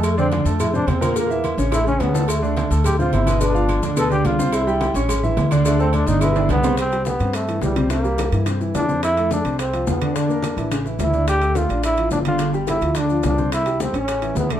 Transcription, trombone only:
\new Staff \with { instrumentName = "Trombone" } { \time 4/4 \key c \major \tempo 4 = 214 a8 c'8 r4 e'8 d'8 c'4 | bes4. r8 e'8 cis'8 b4 | a4. r8 g'8 f'8 e'4 | d'4. r8 a'8 g'8 f'4 |
e'4. r2 r8 | a8 c'8 d'8 ees'8 e'4 b4 | c'4 b4 a4 g4 | bes2 r4 d'4 |
e'4 d'4 c'4 b4 | d'2 r4 e'4 | g'4 f'4 e'4 d'8 f'8~ | f'8 r8 e'4 d'4 d'4 |
e'4 \tuplet 3/2 { c'4 des'8~ } des'4 b8 a8 | }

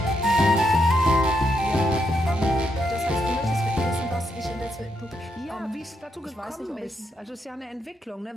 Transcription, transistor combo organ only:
\new Staff \with { instrumentName = "Transistor combo organ" } { \time 4/4 \key c \mixolydian \tempo 4 = 177 << { r1 | r1 | r1 | r2 r8 f''8 a''4 |
r1 | r1 | } \\ { r4 <e' g' c''>8 r4. <e' g' c''>8 r8 | r4 <e' g' c''>8 r4. <e' g' bes'>8 r8 | r4 <f' a' c''>8 r4. <f' a' c''>8 r8 | r4 <f' a' c''>8 r4. <f' a' c''>8 r8 |
r4 <e' g' c''>8 r4. <e' g' c''>8 r8 | r4 <e' g' c''>8 r4. <e' g' c''>8 r8 | } >> }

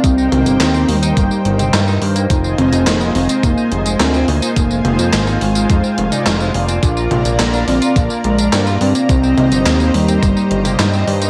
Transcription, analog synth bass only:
\new Staff \with { instrumentName = "Analog synth bass" } { \clef bass \time 4/4 \key f \dorian \tempo 4 = 106 c,8 c,16 g,,16 ees,8 ees,8 g,,16 r16 g,,8 g,8 g,8 | f,,8 f,,16 f,,16 f,,8 f,,16 r16 f,,16 r16 f,,8 d,8 d,16 r16 | f,,8 f,,16 f,16 aes,,8 aes,,8 f,16 r16 f,,16 r16 f,,8 f,,8 | bes,,8 bes,,16 bes,,16 bes,,8 bes,,16 r16 bes,,16 r16 bes,,8 g,8 g,16 r16 |
c,8 c,16 g,,16 ees,8 ees,8 g,,16 r16 g,,8 g,8 g,8 | }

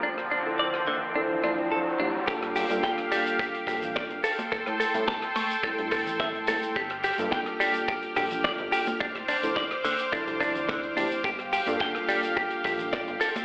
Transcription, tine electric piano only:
\new Staff \with { instrumentName = "Tine electric piano" } { \time 4/4 \key g \dorian \tempo 4 = 107 r8. <f c' d' e' a'>16 r4 <f c' d' e' a'>8 <f c' d' e' d''>4 <f c' d' e' g'>16 r16 | <g bes d' f' a'>8. <g bes d' f' a'>4.~ <g bes d' f' a'>16 <g bes d' f' a'>4 r8 | r8. <g a c' e' a'>16 r4 <g a c' e' a'>2 | r8. <g bes d' f' a'>4.~ <g bes d' f' a'>16 <g bes d' f' a'>4. |
r8. <f c' d' e' a'>16 r4 <f c' d' e' a'>8 <f c' d' e' d''>4 <f c' d' e' g'>16 r16 | r8. <g bes d' f' a'>4.~ <g bes d' f' a'>16 <g bes d' f' a'>4 r8 | }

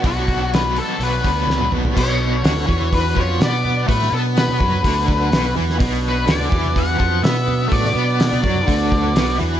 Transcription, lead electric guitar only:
\new Staff \with { instrumentName = "Lead electric guitar" } { \time 4/4 \key b \dorian \tempo 4 = 125 fis'4 b'8 a'8 b'4. r8 | cis''2 b'8 cis''8 d''4 | b'8 a'8 b'2~ b'8 r8 | r8 b'8 d''4 fis''4 e''4 |
d''2.~ d''8 r8 | }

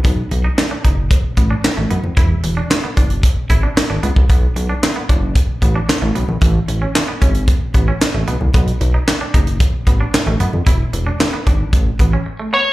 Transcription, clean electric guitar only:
\new Staff \with { instrumentName = "Clean electric guitar" } { \time 4/4 \key b \dorian \tempo 4 = 113 b16 r8 dis'16 r16 d'16 dis'16 r8. b16 d'16 r16 a16 b16 r16 | e'16 r8 d'16 r16 b16 d'16 r8. e'16 d'16 r16 d'16 b16 r16 | b16 r8 d'16 r16 b16 d'16 r8. b16 d'16 r16 a16 b16 r16 | a16 r8 cis'16 r16 b16 cis'16 r8. b16 cis'16 r16 a16 b16 r16 |
b16 r8 dis'16 r16 d'16 dis'16 r8. b16 d'16 r16 a16 b16 r16 | e'16 r8 d'16 r16 b16 d'16 r8. b16 cis'16 r16 a16 b16 r16 | }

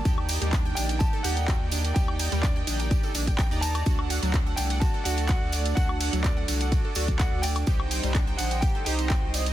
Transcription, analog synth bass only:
\new Staff \with { instrumentName = "Analog synth bass" } { \clef bass \time 4/4 \key ees \lydian \tempo 4 = 126 ees,8. ees,8. bes,,8. r16 ees,8. ees,8. | ees,8. ees,8. bes,,8. r16 bes,,8. ees,8. | d,8. d,8. c,8. r16 d,8. d,8. | d,8. d,8. c,8. r16 d,8. d,8. |
c,8. c,8. bes,,8. r16 c,8. c,8. | }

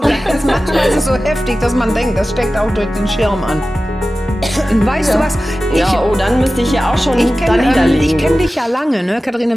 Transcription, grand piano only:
\new Staff \with { instrumentName = "Grand piano" } { \time 4/4 \key dis \phrygian \tempo 4 = 113 fis8 cis'8 fis8 dis'8 fis8 fis'8 fis8 ais'8 | fis8 cis'8 fis8 dis'8 fis8 fis'8 fis8 ais'8 | fis8 cis'8 fis8 e'8 fis8 fis'8 fis8 b'8 | fis8 cis'8 fis8 e'8 fis8 fis'8 fis8 b'8 | }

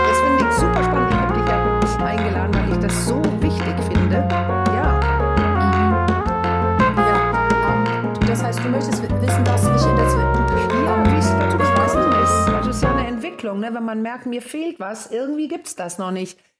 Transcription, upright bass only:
\new Staff \with { instrumentName = "Upright bass" } { \clef bass \time 4/4 \key bes \minor \tempo 4 = 169 ees,4. bes,,4. bes,,4~ | bes,,4. f,4. bes,,4~ | bes,,4. f,4. ges,4~ | ges,4. des,4. f,4~ |
f,4. f,4. bes,,4~ | bes,,4. bes,4. bes,4~ | bes,4. g,4. c,4~ | c,4. f,4. ges,4~ |
ges,4. f,4. bes,,4 | bes,,8 r2. r8 | }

